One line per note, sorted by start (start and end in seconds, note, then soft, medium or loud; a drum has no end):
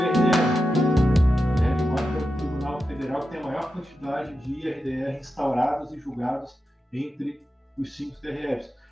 0.00 0.71 E3 medium
0.00 2.37 A3 medium
0.00 0.71 F#4 loud
0.00 0.74 C#5 medium
0.00 0.74 G#5 medium
0.14 0.70 E3 medium
0.14 0.70 A3 medium
0.14 0.70 B3 medium
0.14 0.70 C#4 medium
0.14 0.71 G#4 medium
0.14 closed hi-hat soft
0.34 clap loud
0.34 closed hi-hat medium
0.56 closed hi-hat soft
0.73 1.73 D#3 medium
0.73 1.73 A3 medium
0.73 1.73 B3 medium
0.73 1.74 C#4 medium
0.73 2.38 D#4 medium
0.73 2.82 F#4 loud
0.73 1.74 F#4 medium
0.73 2.38 B4 medium
0.73 6.05 F#5 medium
0.73 closed hi-hat soft
0.96 1.57 B1 medium
0.96 closed hi-hat soft
1.16 kick loud
1.16 closed hi-hat medium
1.38 closed hi-hat soft
1.57 1.98 D#2 medium
1.57 kick medium
1.57 closed hi-hat medium
1.78 2.34 D#3 loud
1.78 2.34 A3 medium
1.78 2.35 B3 medium
1.78 2.35 C#4 medium
1.78 2.35 F#4 loud
1.78 closed hi-hat soft
1.98 2.68 C#2 medium
1.98 clap loud
1.98 closed hi-hat medium
2.20 closed hi-hat soft
2.38 3.37 E3 medium
2.38 6.06 E3 medium
2.38 3.38 G#3 medium
2.38 3.38 B3 medium
2.38 3.39 F#4 loud
2.38 4.43 B4 medium
2.38 4.43 D#5 medium
2.38 3.38 D#5 medium
2.38 closed hi-hat medium
2.61 closed hi-hat soft
2.80 2.94 C#2 loud
2.80 3.77 E4 loud
2.80 kick loud
2.80 closed hi-hat medium
3.02 clap soft
3.02 closed hi-hat soft
3.21 closed hi-hat medium
3.43 3.99 E3 medium
3.43 3.99 G#3 medium
3.43 3.99 B3 medium
3.43 4.00 F#4 medium
3.43 3.99 D#5 medium
3.43 closed hi-hat soft
3.62 clap loud
3.62 closed hi-hat loud
3.84 closed hi-hat soft
4.02 6.06 E3 medium
4.02 6.06 G#3 medium
4.02 6.07 B3 medium
4.02 6.07 D#4 medium
4.02 6.08 F#4 loud
4.02 5.64 G#4 loud
4.02 closed hi-hat soft
4.25 4.37 G#1 medium
4.25 closed hi-hat soft
4.45 5.97 E1 medium
4.45 6.08 G#4 medium
4.45 6.08 D#5 medium
4.45 kick loud
4.45 closed hi-hat loud
4.66 closed hi-hat soft
4.86 kick loud
4.86 closed hi-hat medium
5.07 closed hi-hat soft
5.27 clap loud
5.27 closed hi-hat loud
5.49 closed hi-hat soft
5.68 kick medium
5.68 closed hi-hat medium
5.90 closed hi-hat soft